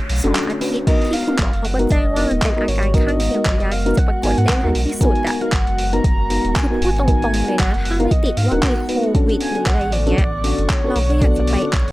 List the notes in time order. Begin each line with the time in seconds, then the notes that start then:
Already playing: D3 A3 C#5, noise sweep
0.09 B1, open hi-hat
0.24 F#1 C#4 D4 F#4 A4, closed hi-hat
0.35 clap, closed hi-hat
0.50 closed hi-hat
0.61 C#4 D4 F#4 B4, open hi-hat
0.76 closed hi-hat
0.87 G#3 B3 D#4 F#4 A#4 D#5, kick, closed hi-hat, crash
1.02 closed hi-hat
1.13 F5, open hi-hat
1.27 B3 D#4 F#4 A#4, closed hi-hat
1.39 G#1, kick, clap, closed hi-hat
1.53 F#1, closed hi-hat
1.65 F#5, open hi-hat
1.79 B3 D#4 F#4 A#4, closed hi-hat
1.91 F#1 D#5, kick, closed hi-hat
2.16 B3 D#4 F#4 A#4, open hi-hat
2.31 D#1, closed hi-hat
2.42 kick, clap, closed hi-hat
2.57 B3 D#4 F#4 A#4
2.68 G#1 C#5, open hi-hat
2.83 closed hi-hat
2.94 B3 D#4 F#4 A#4 D#5, kick, closed hi-hat
3.09 closed hi-hat
3.20 open hi-hat
3.34 B3 D#4 F#4 A#4, closed hi-hat
3.46 G#1, kick, clap, closed hi-hat
3.60 F#1, closed hi-hat
3.72 F5, open hi-hat
3.86 B3 D#4 F#4 A#4, closed hi-hat
3.97 F#5, kick, closed hi-hat
4.23 G#1 B3 D#4 F#4 A#4 G#5, open hi-hat
4.38 G#2 F#5, closed hi-hat
4.49 kick, clap, closed hi-hat
4.64 D#2 B3 D#4 F#4 A#4
4.75 B1, open hi-hat
4.90 closed hi-hat
5.01 B3 D#4 F#4 A#4 G#5, kick, closed hi-hat
5.15 closed hi-hat
5.27 open hi-hat
5.41 B3 D#4 F#4 A#4 F5, closed hi-hat
5.52 G#1 F#5, kick, clap, closed hi-hat
5.67 F#1, closed hi-hat
5.78 open hi-hat
5.93 B3 D#4 F#4 A#4 A#5, closed hi-hat
6.04 F#1 A#5, kick, closed hi-hat
6.30 B3 D#4 F#4 A#4, open hi-hat
6.45 D#1, closed hi-hat
6.56 G#5, kick, clap, closed hi-hat
6.71 B3 D#4 F#4 A#4
6.82 G#1, open hi-hat
6.96 closed hi-hat
7.08 B3 D#4 F#4 A#4 G#5, kick, closed hi-hat
7.22 closed hi-hat
7.34 open hi-hat
7.48 B3 D#4 F#4 A#4, closed hi-hat
7.59 G#1 F#5, kick, clap, closed hi-hat
7.74 F#1, closed hi-hat
7.85 open hi-hat
8.00 B3 D#4 F#4 A#4 F5, closed hi-hat
8.11 D#5, kick, closed hi-hat
8.26 closed hi-hat
8.37 G#2 F5, open hi-hat
8.52 D#1 B3 D#4 F#4 A#4 F#5, closed hi-hat
8.63 kick, clap, closed hi-hat
8.89 B3 D#4 F#4 B4, open hi-hat
9.03 closed hi-hat
9.15 D3 C#4 D4 F#4 A4 F#5 C#6, kick, closed hi-hat
9.29 closed hi-hat
9.41 G#5, open hi-hat
9.55 C#4 D4 F#4 A4, closed hi-hat
9.66 B1 F#5, kick, clap, closed hi-hat
9.81 A1, closed hi-hat
9.92 D5, open hi-hat
10.07 C#4 D4 F#4 A4, closed hi-hat
10.18 A1, kick, closed hi-hat
10.44 C#4 D4 F#4 A4, open hi-hat
10.58 F#1, closed hi-hat
10.70 C#5, kick, clap, closed hi-hat
10.84 C#4 D4 F#4 A4
10.96 B1, open hi-hat
11.10 closed hi-hat
11.22 B3 D4 F#4 A4 D5, kick, closed hi-hat
11.36 closed hi-hat
11.47 open hi-hat
11.62 C#4 D4 F#4 A4, closed hi-hat
11.73 B1 C#5, kick, clap, closed hi-hat
11.88 A1, closed hi-hat